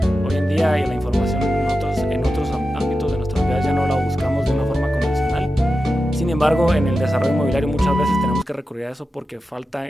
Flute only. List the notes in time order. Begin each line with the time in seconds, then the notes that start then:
0.03 C#5
0.31 D5
0.57 F#5
1.14 F5
1.97 E5
2.24 G5
3.37 F#5
4.20 E5
4.48 C#5
4.76 D5
5.04 F#5
5.59 F#5
6.43 E5
6.68 C5
6.96 E5
7.79 B5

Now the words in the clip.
Hoy en día y la información nosotros en otros ámbitos de nuestras vidas ya no la buscamos de una forma convencional, sin embargo, en el desarrollo inmobiliario muchas veces tenemos que recurrir a eso porque falta